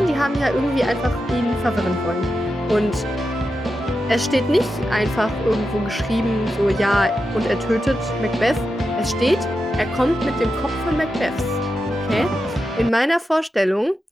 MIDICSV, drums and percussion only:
0, 0, Header, 1, 2, 480
1, 0, Start_track
1, 0, Key_signature, 0, "major"
1, 0, Tempo, 469484
1, 1321, Time_signature, 4, 2, 24, 8
1, 13185, End_track
2, 0, Start_track
2, 0, Title_t, "Drums"
2, 352, Note_on_c, 9, 42, 57
2, 357, Note_on_c, 9, 36, 97
2, 454, Note_off_c, 9, 42, 0
2, 459, Note_off_c, 9, 36, 0
2, 831, Note_on_c, 9, 42, 70
2, 839, Note_on_c, 9, 38, 103
2, 933, Note_off_c, 9, 42, 0
2, 941, Note_off_c, 9, 38, 0
2, 1076, Note_on_c, 9, 36, 85
2, 1178, Note_off_c, 9, 36, 0
2, 1319, Note_on_c, 9, 36, 103
2, 1321, Note_on_c, 9, 42, 67
2, 1421, Note_off_c, 9, 36, 0
2, 1423, Note_off_c, 9, 42, 0
2, 1560, Note_on_c, 9, 36, 66
2, 1663, Note_off_c, 9, 36, 0
2, 1809, Note_on_c, 9, 42, 63
2, 1817, Note_on_c, 9, 38, 99
2, 1911, Note_off_c, 9, 42, 0
2, 1919, Note_off_c, 9, 38, 0
2, 2284, Note_on_c, 9, 36, 99
2, 2289, Note_on_c, 9, 42, 72
2, 2386, Note_off_c, 9, 36, 0
2, 2391, Note_off_c, 9, 42, 0
2, 2756, Note_on_c, 9, 42, 70
2, 2764, Note_on_c, 9, 38, 107
2, 2858, Note_off_c, 9, 42, 0
2, 2866, Note_off_c, 9, 38, 0
2, 3002, Note_on_c, 9, 36, 93
2, 3105, Note_off_c, 9, 36, 0
2, 3245, Note_on_c, 9, 42, 70
2, 3347, Note_off_c, 9, 42, 0
2, 3486, Note_on_c, 9, 36, 77
2, 3588, Note_off_c, 9, 36, 0
2, 3728, Note_on_c, 9, 42, 57
2, 3736, Note_on_c, 9, 38, 93
2, 3830, Note_off_c, 9, 42, 0
2, 3838, Note_off_c, 9, 38, 0
2, 3970, Note_on_c, 9, 36, 101
2, 4072, Note_off_c, 9, 36, 0
2, 4222, Note_on_c, 9, 42, 65
2, 4325, Note_off_c, 9, 42, 0
2, 4696, Note_on_c, 9, 42, 65
2, 4705, Note_on_c, 9, 38, 106
2, 4799, Note_off_c, 9, 42, 0
2, 4807, Note_off_c, 9, 38, 0
2, 4935, Note_on_c, 9, 36, 80
2, 5037, Note_off_c, 9, 36, 0
2, 5171, Note_on_c, 9, 36, 105
2, 5173, Note_on_c, 9, 42, 62
2, 5273, Note_off_c, 9, 36, 0
2, 5275, Note_off_c, 9, 42, 0
2, 5410, Note_on_c, 9, 36, 76
2, 5512, Note_off_c, 9, 36, 0
2, 5644, Note_on_c, 9, 42, 62
2, 5652, Note_on_c, 9, 38, 98
2, 5746, Note_off_c, 9, 42, 0
2, 5754, Note_off_c, 9, 38, 0
2, 6125, Note_on_c, 9, 42, 73
2, 6129, Note_on_c, 9, 36, 109
2, 6228, Note_off_c, 9, 42, 0
2, 6231, Note_off_c, 9, 36, 0
2, 6609, Note_on_c, 9, 42, 75
2, 6617, Note_on_c, 9, 38, 119
2, 6711, Note_off_c, 9, 42, 0
2, 6719, Note_off_c, 9, 38, 0
2, 6850, Note_on_c, 9, 36, 84
2, 6953, Note_off_c, 9, 36, 0
2, 7091, Note_on_c, 9, 36, 110
2, 7092, Note_on_c, 9, 42, 75
2, 7194, Note_off_c, 9, 36, 0
2, 7194, Note_off_c, 9, 42, 0
2, 7330, Note_on_c, 9, 36, 71
2, 7433, Note_off_c, 9, 36, 0
2, 7456, Note_on_c, 9, 38, 31
2, 7558, Note_off_c, 9, 38, 0
2, 7564, Note_on_c, 9, 42, 68
2, 7572, Note_on_c, 9, 38, 102
2, 7666, Note_off_c, 9, 42, 0
2, 7674, Note_off_c, 9, 38, 0
2, 8038, Note_on_c, 9, 42, 70
2, 8043, Note_on_c, 9, 36, 108
2, 8140, Note_off_c, 9, 42, 0
2, 8145, Note_off_c, 9, 36, 0
2, 8513, Note_on_c, 9, 42, 70
2, 8521, Note_on_c, 9, 38, 113
2, 8616, Note_off_c, 9, 42, 0
2, 8624, Note_off_c, 9, 38, 0
2, 8758, Note_on_c, 9, 36, 86
2, 8860, Note_off_c, 9, 36, 0
2, 8999, Note_on_c, 9, 36, 115
2, 8999, Note_on_c, 9, 42, 62
2, 9101, Note_off_c, 9, 36, 0
2, 9101, Note_off_c, 9, 42, 0
2, 9241, Note_on_c, 9, 36, 74
2, 9343, Note_off_c, 9, 36, 0
2, 9474, Note_on_c, 9, 42, 60
2, 9482, Note_on_c, 9, 38, 97
2, 9576, Note_off_c, 9, 42, 0
2, 9584, Note_off_c, 9, 38, 0
2, 9958, Note_on_c, 9, 36, 99
2, 9961, Note_on_c, 9, 42, 66
2, 10060, Note_off_c, 9, 36, 0
2, 10063, Note_off_c, 9, 42, 0
2, 10437, Note_on_c, 9, 42, 75
2, 10445, Note_on_c, 9, 38, 116
2, 10539, Note_off_c, 9, 42, 0
2, 10547, Note_off_c, 9, 38, 0
2, 10680, Note_on_c, 9, 36, 104
2, 10782, Note_off_c, 9, 36, 0
2, 10926, Note_on_c, 9, 42, 73
2, 11028, Note_off_c, 9, 42, 0
2, 11159, Note_on_c, 9, 36, 70
2, 11262, Note_off_c, 9, 36, 0
2, 11389, Note_on_c, 9, 42, 64
2, 11397, Note_on_c, 9, 38, 104
2, 11491, Note_off_c, 9, 42, 0
2, 11499, Note_off_c, 9, 38, 0
2, 11639, Note_on_c, 9, 36, 105
2, 11742, Note_off_c, 9, 36, 0
2, 11876, Note_on_c, 9, 42, 67
2, 11979, Note_off_c, 9, 42, 0
2, 12365, Note_on_c, 9, 38, 67
2, 12467, Note_off_c, 9, 38, 0
2, 12480, Note_on_c, 9, 48, 67
2, 12582, Note_off_c, 9, 48, 0
2, 12596, Note_on_c, 9, 45, 92
2, 12698, Note_off_c, 9, 45, 0
2, 12723, Note_on_c, 9, 43, 91
2, 12825, Note_off_c, 9, 43, 0
2, 12839, Note_on_c, 9, 49, 96
2, 12842, Note_on_c, 9, 36, 100
2, 12941, Note_off_c, 9, 49, 0
2, 12944, Note_off_c, 9, 36, 0
2, 13081, Note_on_c, 9, 36, 66
2, 13183, Note_off_c, 9, 36, 0
2, 13185, End_track
0, 0, End_of_file